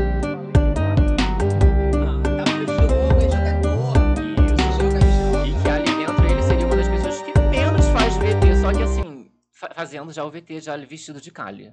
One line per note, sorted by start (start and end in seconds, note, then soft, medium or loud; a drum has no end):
0.00 0.21 A#1 loud
0.00 1.54 D3 medium
0.00 0.21 G3 medium
0.00 1.56 G3 medium
0.00 1.58 A#3 medium
0.00 0.21 G4 loud
0.00 1.60 G4 medium
0.23 0.32 D4 medium
0.23 0.32 D5 medium
0.23 closed hi-hat medium
0.55 0.78 G1 loud
0.55 0.73 D4 medium
0.55 0.73 D5 medium
0.55 kick loud
0.55 cross-stick loud
0.55 closed hi-hat medium
0.76 0.96 G2 loud
0.76 0.94 D#4 medium
0.76 0.94 D#5 medium
0.76 closed hi-hat medium
0.97 1.41 G1 loud
0.97 1.15 D4 medium
0.97 1.16 D5 medium
0.97 kick medium
1.08 closed hi-hat soft
1.18 1.37 F#3 medium
1.18 1.36 F#4 medium
1.18 snare loud
1.18 clap medium
1.18 closed hi-hat medium
1.40 1.60 G2 loud
1.40 1.58 G3 medium
1.40 1.58 G4 medium
1.40 cross-stick medium
1.40 closed hi-hat medium
1.50 closed hi-hat medium
1.55 4.52 D3 medium
1.55 4.54 G3 medium
1.61 2.33 C2 loud
1.61 1.91 G3 medium
1.61 4.56 C4 medium
1.61 1.91 G4 medium
1.61 kick loud
1.61 closed hi-hat medium
1.67 4.58 G4 medium
1.93 2.02 D4 medium
1.93 2.02 D5 medium
1.93 closed hi-hat medium
2.25 2.43 D4 medium
2.25 2.43 D5 medium
2.25 cross-stick medium
2.25 closed hi-hat medium
2.46 2.64 D#4 medium
2.46 2.64 D#5 medium
2.46 snare loud
2.46 clap medium
2.67 2.85 D4 medium
2.67 2.86 D5 medium
2.67 closed hi-hat medium
2.78 3.01 C2 loud
2.78 kick medium
2.89 3.29 C4 medium
2.89 3.29 C5 medium
2.89 closed hi-hat medium
2.99 3.09 D2 loud
3.10 3.75 D#2 loud
3.10 kick loud
3.10 cross-stick medium
3.20 closed hi-hat medium
3.31 3.62 G3 medium
3.31 3.61 G4 loud
3.31 closed hi-hat medium
3.63 3.72 D4 medium
3.63 3.73 D5 medium
3.63 closed hi-hat medium
3.74 3.94 C3 loud
3.95 4.16 C2 loud
3.95 4.13 D4 medium
3.95 4.14 D5 medium
3.95 kick loud
3.95 cross-stick medium
3.95 closed hi-hat medium
4.16 4.34 D#4 medium
4.16 4.35 D#5 medium
4.16 closed hi-hat medium
4.37 4.99 C2 loud
4.37 4.56 D4 medium
4.37 4.56 D5 medium
4.37 kick medium
4.48 closed hi-hat medium
4.56 5.00 D3 soft
4.56 4.77 F#3 medium
4.56 5.01 G3 soft
4.56 5.02 C4 soft
4.56 4.77 F#4 medium
4.56 snare loud
4.60 5.03 G4 medium
4.60 clap medium
4.80 4.99 G3 medium
4.80 4.98 G4 medium
4.80 cross-stick medium
4.80 closed hi-hat medium
4.91 closed hi-hat medium
5.01 5.56 G1 loud
5.01 5.32 G3 medium
5.01 9.03 G4 medium
5.01 5.31 G4 loud
5.01 9.03 D5 medium
5.01 8.38 A#5 medium
5.01 kick loud
5.01 closed hi-hat medium
5.01 crash loud
5.33 5.42 D4 medium
5.33 5.43 D5 medium
5.33 closed hi-hat medium
5.55 5.67 G2 loud
5.65 5.75 G1 loud
5.65 5.83 D4 medium
5.65 5.84 D5 medium
5.65 cross-stick loud
5.65 closed hi-hat medium
5.87 6.05 D#4 medium
5.87 6.05 D#5 medium
5.87 snare loud
5.87 clap medium
6.08 6.26 D4 medium
6.08 6.26 D5 medium
6.08 closed hi-hat medium
6.19 6.41 G1 loud
6.19 kick medium
6.29 6.69 C4 medium
6.29 6.70 C5 medium
6.29 closed hi-hat medium
6.40 6.50 G2 loud
6.50 7.01 A#1 loud
6.50 kick loud
6.50 cross-stick medium
6.61 closed hi-hat medium
6.72 7.02 G3 medium
6.72 7.02 G4 loud
6.72 closed hi-hat medium
7.03 7.13 D4 medium
7.03 7.13 D5 medium
7.03 closed hi-hat medium
7.35 7.58 G1 loud
7.35 7.54 D4 medium
7.35 7.54 D5 medium
7.35 kick loud
7.35 cross-stick medium
7.35 closed hi-hat medium
7.57 7.77 G2 loud
7.57 7.75 D#4 medium
7.57 7.75 D#5 medium
7.57 closed hi-hat medium
7.78 8.22 G1 loud
7.78 7.96 D4 medium
7.78 7.96 D5 medium
7.78 kick medium
7.89 closed hi-hat soft
7.99 8.18 F#3 medium
7.99 8.17 F#4 medium
7.99 snare loud
7.99 clap medium
7.99 closed hi-hat medium
8.21 8.41 G2 loud
8.21 8.39 G3 medium
8.21 8.39 G4 medium
8.21 cross-stick medium
8.21 closed hi-hat medium
8.31 closed hi-hat medium
8.42 9.03 C2 loud
8.42 8.72 G3 medium
8.42 8.72 G4 loud
8.42 9.03 C6 medium
8.42 kick loud
8.42 closed hi-hat medium
8.74 8.83 D4 medium
8.74 8.83 D5 medium
8.74 closed hi-hat medium